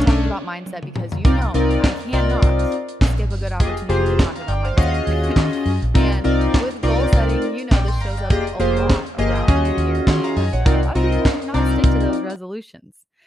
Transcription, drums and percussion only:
0.07 kick loud
0.07 snare loud
0.07 crash medium
0.66 high tom medium
0.83 mid tom medium
0.96 mid tom medium
1.12 floor tom medium
1.25 kick loud
1.25 closed hi-hat medium
1.42 closed hi-hat medium
1.54 closed hi-hat medium
1.71 closed hi-hat medium
1.84 kick loud
1.84 snare loud
1.84 clap medium
2.00 closed hi-hat soft
2.13 closed hi-hat medium
2.30 closed hi-hat soft
2.42 kick loud
2.42 closed hi-hat loud
2.59 closed hi-hat medium
2.72 closed hi-hat medium
2.89 closed hi-hat medium
3.01 kick loud
3.01 snare loud
3.01 clap medium
3.18 closed hi-hat medium
3.30 open hi-hat medium
3.47 closed hi-hat medium
3.60 kick loud
3.60 closed hi-hat medium
3.77 closed hi-hat medium
3.90 closed hi-hat medium
4.06 closed hi-hat medium
4.19 kick loud
4.19 snare loud
4.19 clap medium
4.36 closed hi-hat soft
4.48 closed hi-hat medium
4.65 closed hi-hat soft
4.78 kick loud
4.78 closed hi-hat medium
4.94 closed hi-hat medium
5.07 closed hi-hat medium
5.24 closed hi-hat medium
5.36 kick loud
5.36 snare loud
5.36 clap medium
5.53 closed hi-hat medium
5.66 open hi-hat medium
5.82 closed hi-hat medium
5.95 kick loud
5.95 closed hi-hat medium
6.12 closed hi-hat medium
6.24 closed hi-hat medium
6.41 closed hi-hat medium
6.54 kick loud
6.54 snare loud
6.54 clap medium
6.70 closed hi-hat soft
6.83 closed hi-hat medium
7.00 closed hi-hat soft
7.13 kick loud
7.13 closed hi-hat medium
7.29 closed hi-hat medium
7.42 closed hi-hat medium
7.58 closed hi-hat medium
7.71 kick loud
7.71 snare loud
7.71 clap medium
7.88 closed hi-hat medium
8.01 open hi-hat medium
8.17 closed hi-hat medium
8.30 kick loud
8.30 closed hi-hat medium
8.47 closed hi-hat medium
8.60 closed hi-hat medium
8.77 closed hi-hat medium
8.90 kick loud
8.90 snare loud
8.90 clap medium
9.06 closed hi-hat soft
9.19 closed hi-hat medium
9.35 closed hi-hat soft
9.48 kick loud
9.48 closed hi-hat medium
9.65 closed hi-hat medium
9.78 closed hi-hat medium
9.95 closed hi-hat medium
10.07 kick loud
10.07 snare loud
10.07 clap medium
10.24 closed hi-hat medium
10.36 open hi-hat medium
10.53 closed hi-hat medium
10.66 kick loud
10.66 closed hi-hat medium
10.83 closed hi-hat medium
10.95 closed hi-hat medium
11.12 closed hi-hat medium
11.25 kick loud
11.25 snare loud
11.25 clap medium
11.42 closed hi-hat soft
11.54 closed hi-hat medium
11.71 closed hi-hat soft
11.84 kick loud
11.84 closed hi-hat medium
12.00 closed hi-hat medium
12.13 closed hi-hat medium
12.30 closed hi-hat medium

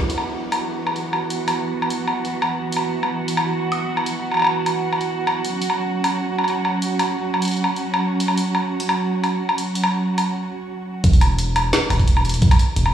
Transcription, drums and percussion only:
0.10 open hi-hat medium
0.18 low woodblock soft
0.52 open hi-hat medium
0.52 low woodblock medium
0.87 low woodblock soft
0.96 open hi-hat soft
1.13 low woodblock medium
1.30 open hi-hat medium
1.48 open hi-hat medium
1.48 low woodblock medium
1.82 low woodblock soft
1.90 open hi-hat medium
2.08 low woodblock soft
2.25 open hi-hat soft
2.42 low woodblock medium
2.72 open hi-hat medium
2.77 low woodblock soft
3.03 low woodblock soft
3.28 open hi-hat medium
3.37 low woodblock medium
3.72 open hi-hat soft
3.72 low woodblock soft
3.97 low woodblock soft
4.06 open hi-hat medium
4.32 low woodblock soft
4.34 low woodblock soft
4.37 low woodblock soft
4.39 low woodblock soft
4.42 low woodblock medium
4.44 low woodblock medium
4.47 low woodblock medium
4.66 open hi-hat medium
4.66 low woodblock soft
4.93 low woodblock soft
5.01 open hi-hat soft
5.27 low woodblock medium
5.45 open hi-hat medium
5.62 open hi-hat medium
5.70 low woodblock soft
6.04 open hi-hat medium
6.04 low woodblock medium
6.39 low woodblock soft
6.44 open hi-hat soft
6.44 low woodblock soft
6.50 low woodblock soft
6.65 low woodblock soft
6.82 open hi-hat medium
6.99 open hi-hat medium
6.99 low woodblock medium
7.34 low woodblock soft
7.42 open hi-hat medium
7.45 open hi-hat soft
7.48 open hi-hat soft
7.51 open hi-hat soft
7.54 open hi-hat soft
7.57 open hi-hat soft
7.64 low woodblock soft
7.76 open hi-hat soft
7.94 low woodblock medium
8.20 open hi-hat medium
8.28 low woodblock soft
8.38 open hi-hat medium
8.55 low woodblock soft
8.80 open hi-hat medium
8.89 low woodblock medium
9.24 open hi-hat soft
9.24 low woodblock soft
9.49 low woodblock medium
9.58 open hi-hat medium
9.75 open hi-hat medium
9.84 low woodblock medium
10.18 open hi-hat medium
10.18 low woodblock medium
11.04 kick loud
11.04 closed hi-hat medium
11.13 open hi-hat medium
11.21 closed hi-hat medium
11.21 low woodblock medium
11.39 closed hi-hat medium
11.56 open hi-hat medium
11.56 low woodblock medium
11.73 snare loud
11.73 closed hi-hat medium
11.90 closed hi-hat medium
11.90 low woodblock medium
11.99 kick medium
11.99 open hi-hat soft
12.08 closed hi-hat medium
12.17 low woodblock medium
12.25 closed hi-hat medium
12.29 closed hi-hat medium
12.34 open hi-hat medium
12.42 kick loud
12.42 closed hi-hat medium
12.51 open hi-hat medium
12.51 low woodblock medium
12.59 closed hi-hat medium
12.76 closed hi-hat medium
12.86 low woodblock medium

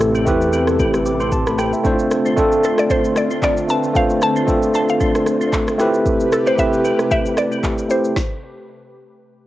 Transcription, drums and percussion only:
0.00 cross-stick medium
0.00 shaker medium
0.15 shaker medium
0.27 kick medium
0.27 shaker medium
0.41 shaker medium
0.53 shaker medium
0.67 cross-stick loud
0.67 shaker soft
0.79 kick loud
0.79 shaker medium
0.94 cross-stick medium
0.94 shaker medium
1.06 shaker medium
1.20 shaker medium
1.32 kick medium
1.32 shaker medium
1.47 cross-stick loud
1.47 shaker medium
1.58 cross-stick medium
1.58 shaker medium
1.73 shaker medium
1.85 kick loud
1.85 shaker medium
1.99 shaker medium
2.11 cross-stick loud
2.11 shaker medium
2.26 shaker medium
2.37 kick medium
2.37 shaker medium
2.52 shaker medium
2.64 shaker medium
2.78 cross-stick loud
2.78 shaker soft
2.90 kick loud
2.90 shaker medium
3.05 shaker medium
3.16 cross-stick loud
3.16 shaker medium
3.31 shaker soft
3.42 kick loud
3.42 clap medium
3.42 shaker medium
3.57 shaker medium
3.69 shaker medium
3.83 shaker medium
3.95 kick loud
3.95 shaker medium
4.10 shaker medium
4.22 cross-stick medium
4.22 shaker medium
4.36 shaker medium
4.48 kick medium
4.48 shaker medium
4.63 shaker medium
4.74 shaker medium
4.89 shaker medium
5.01 kick loud
5.01 shaker medium
5.15 cross-stick loud
5.15 shaker medium
5.26 cross-stick medium
5.26 shaker medium
5.41 shaker medium
5.53 kick loud
5.53 clap medium
5.53 shaker medium
5.68 cross-stick loud
5.68 shaker medium
5.80 cross-stick medium
5.80 shaker medium
5.94 shaker medium
6.06 kick loud
6.06 shaker medium
6.20 shaker medium
6.32 cross-stick medium
6.32 shaker medium
6.47 shaker medium
6.58 kick medium
6.58 shaker medium
6.73 shaker medium
6.85 shaker medium
6.99 cross-stick medium
6.99 shaker soft
7.11 kick loud
7.11 shaker medium
7.26 shaker medium
7.37 cross-stick loud
7.37 shaker medium
7.52 shaker medium
7.63 kick loud
7.63 clap medium
7.63 shaker medium
7.78 shaker medium
7.90 shaker medium
8.04 shaker medium
8.16 kick loud
8.16 snare medium

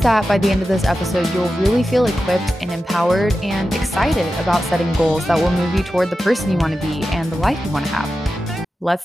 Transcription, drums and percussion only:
0.02 kick loud
0.02 closed hi-hat medium
0.23 closed hi-hat medium
0.43 snare loud
0.43 closed hi-hat loud
0.53 kick medium
0.64 closed hi-hat medium
0.75 snare soft
0.84 kick loud
0.84 closed hi-hat loud
0.95 closed hi-hat medium
1.04 closed hi-hat medium
1.24 snare loud
1.24 closed hi-hat loud
1.34 closed hi-hat medium
1.45 closed hi-hat medium
1.65 kick loud
1.65 closed hi-hat loud
1.87 closed hi-hat medium
2.07 snare loud
2.07 closed hi-hat loud
2.18 kick medium
2.18 closed hi-hat soft
2.28 closed hi-hat medium
2.39 snare soft
2.49 kick loud
2.49 closed hi-hat loud
2.60 closed hi-hat soft
2.69 closed hi-hat medium
2.89 snare loud
2.89 closed hi-hat loud
3.00 closed hi-hat soft
3.10 closed hi-hat medium
3.30 kick loud
3.30 closed hi-hat medium
3.51 closed hi-hat medium
3.71 snare loud
3.71 closed hi-hat loud
3.82 kick medium
3.92 closed hi-hat medium
4.03 kick medium
4.12 kick loud
4.12 closed hi-hat loud
4.23 closed hi-hat medium
4.32 closed hi-hat medium
4.53 snare loud
4.53 closed hi-hat loud
4.64 closed hi-hat soft
4.74 closed hi-hat medium
4.94 kick loud
4.94 crash loud
5.15 closed hi-hat medium
5.25 closed hi-hat medium
5.36 snare loud
5.36 closed hi-hat medium
5.47 kick medium
5.56 closed hi-hat medium
5.77 kick loud
5.77 closed hi-hat medium
5.98 closed hi-hat medium
6.19 snare loud
6.19 closed hi-hat medium
6.40 closed hi-hat medium
6.60 kick loud
6.60 closed hi-hat medium
6.81 closed hi-hat medium
6.92 closed hi-hat medium
7.02 snare loud
7.02 closed hi-hat medium
7.12 kick medium
7.23 closed hi-hat medium
7.34 closed hi-hat medium
7.43 kick loud
7.43 closed hi-hat medium
7.65 closed hi-hat medium
7.75 closed hi-hat medium
7.85 snare loud
7.85 closed hi-hat medium
8.05 closed hi-hat medium
8.26 kick loud
8.26 closed hi-hat medium
8.46 closed hi-hat medium
8.57 closed hi-hat medium

